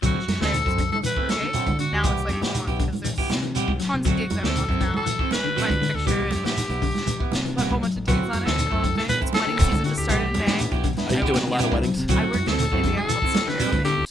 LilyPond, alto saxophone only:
\new Staff \with { instrumentName = "Alto saxophone" } { \time 4/4 \key d \mixolydian \tempo 4 = 119 fis'8. a'4 a'16 b'8 a'4 fis'16 g'16~ | g'4~ g'16 r2 r8. | fis'8. a'4 a'8. b'4~ b'16 a'16 | g'8. g'2 r4 r16 |
fis'8. a'4 a'16 b'8 a'4 fis'16 g'16~ | g'4~ g'16 r2 r8. | fis'8. a'4 a'4 b'8. g'8 | }